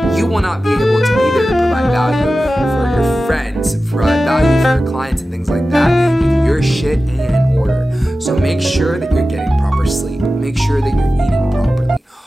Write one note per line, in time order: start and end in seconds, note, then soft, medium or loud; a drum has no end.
0.00 0.38 F2 medium
0.00 0.58 G3 medium
0.00 0.59 C4 medium
0.00 0.28 E4 medium
0.04 0.59 F4 medium
0.04 0.59 A4 medium
0.39 0.75 G2 medium
0.65 0.80 G#4 medium
0.65 0.79 G#4 medium
0.76 1.11 A2 medium
0.76 1.00 A4 medium
0.76 1.01 A4 medium
1.01 1.16 B4 medium
1.01 1.17 B4 medium
1.12 1.48 F2 medium
1.12 2.15 G3 medium
1.12 2.15 C4 medium
1.12 2.15 F4 medium
1.12 2.15 A4 medium
1.12 1.37 C5 medium
1.16 1.40 C5 loud
1.35 1.52 A4 medium
1.35 1.54 A4 medium
1.48 1.84 D#2 medium
1.48 1.74 F4 medium
1.48 1.75 F4 medium
1.72 1.88 C4 medium
1.72 1.91 C4 medium
1.85 2.20 B1 medium
1.85 2.07 B3 medium
1.89 2.11 B3 medium
2.07 2.22 D4 medium
2.12 2.26 D4 medium
2.20 2.43 E2 medium
2.20 2.43 G#3 medium
2.20 2.43 C#4 medium
2.20 2.45 D#4 medium
2.20 2.43 F#4 soft
2.20 2.44 A#4 medium
2.25 2.50 D#4 medium
2.44 2.58 C#4 medium
2.44 muted upright bass stroke soft
2.48 2.65 C#4 medium
2.56 2.93 C#2 medium
2.56 2.79 G#3 medium
2.56 2.80 C4 medium
2.56 2.79 C#4 medium
2.56 2.80 F#4 medium
2.56 2.80 G#4 medium
2.63 2.86 C4 medium
2.78 2.95 B3 medium
2.84 3.00 B3 medium
2.93 3.15 B1 medium
2.93 3.31 G#3 medium
2.93 3.30 A#3 medium
2.93 3.31 C#4 medium
2.93 3.31 F#4 medium
2.93 3.32 G#4 medium
2.99 3.33 A#3 medium
3.16 muted upright bass stroke soft
3.30 3.66 G1 medium
3.54 3.66 A3 medium
3.54 3.66 D4 medium
3.54 3.67 G4 medium
3.54 3.67 B4 medium
3.66 4.01 A1 medium
3.91 4.37 A3 medium
3.91 4.38 D4 medium
3.91 4.38 G4 medium
3.91 4.38 B4 medium
4.02 4.38 E2 loud
4.02 4.25 D4 medium
4.06 4.27 D4 medium
4.26 4.43 D#4 medium
4.26 4.44 D#4 medium
4.38 4.74 C2 medium
4.38 4.61 G3 medium
4.38 4.62 C4 medium
4.38 4.63 E4 medium
4.43 4.64 E4 loud
4.43 4.62 F4 medium
4.43 4.62 A4 medium
4.64 4.76 C4 medium
4.64 4.72 C4 loud
4.75 5.11 E2 medium
4.75 4.97 A3 medium
4.75 4.98 D4 medium
4.75 4.98 G4 medium
4.75 4.98 B4 medium
5.12 5.47 F2 loud
5.48 5.83 E2 medium
5.48 6.03 C4 medium
5.48 6.04 F4 medium
5.48 6.04 B4 medium
5.48 6.04 D5 medium
5.72 5.87 D4 medium
5.72 5.88 D4 loud
5.84 6.20 B1 loud
5.84 6.09 F4 medium
5.84 6.10 F4 loud
6.07 6.51 E4 medium
6.21 6.56 C#2 loud
6.57 6.69 C2 medium
6.57 7.12 E3 medium
6.57 7.13 A3 medium
6.57 7.13 D4 medium
6.57 7.13 G4 medium
6.69 6.81 B1 medium
6.82 6.92 G1 medium
6.93 7.28 B1 medium
7.19 7.31 D#5 medium
7.29 7.64 C2 loud
7.33 7.54 E5 medium
7.57 7.68 C5 medium
7.65 8.01 B1 medium
7.65 7.90 D#5 loud
7.91 8.03 F#4 medium
8.02 8.37 D#2 medium
8.06 8.27 A4 medium
8.25 8.72 D#3 medium
8.25 8.73 G#3 medium
8.25 8.73 C#4 medium
8.25 8.73 F#4 medium
8.25 8.40 C#5 medium
8.37 8.73 F#2 loud
8.37 8.63 D#5 medium
8.65 8.76 C#5 medium
8.74 9.10 E2 medium
8.74 8.96 D#3 medium
8.74 8.96 G#3 medium
8.74 8.96 C#4 medium
8.74 8.97 F#4 medium
8.79 9.00 B4 medium
9.01 9.13 D#5 medium
9.11 9.46 D#2 medium
9.11 9.32 D#3 medium
9.11 9.32 G#3 medium
9.11 9.33 C#4 medium
9.11 9.33 D#4 medium
9.16 9.36 E5 medium
9.38 9.49 F#5 medium
9.47 9.82 C#2 medium
9.51 9.72 G#5 medium
9.72 9.80 C#6 loud
9.83 10.19 F#1 medium
9.83 10.19 G#3 medium
9.83 10.19 A#3 medium
9.83 10.20 C#4 medium
9.83 10.20 E4 medium
10.20 10.55 A#1 medium
10.20 10.41 G#3 medium
10.20 10.41 A#3 medium
10.20 10.42 C#4 medium
10.20 10.42 E4 medium
10.56 10.91 G#1 medium
10.56 10.80 A#5 medium
10.82 10.94 G#5 medium
10.92 11.28 F1 medium
10.92 11.93 E3 medium
10.92 11.94 A3 soft
10.92 11.94 D4 soft
10.92 11.94 G4 medium
10.98 11.18 G5 medium
11.19 11.30 F5 medium
11.28 11.63 G1 loud
11.28 11.53 E5 medium
11.54 11.66 D5 medium
11.64 11.97 B1 medium
11.64 11.89 C5 medium
11.89 11.97 F5 loud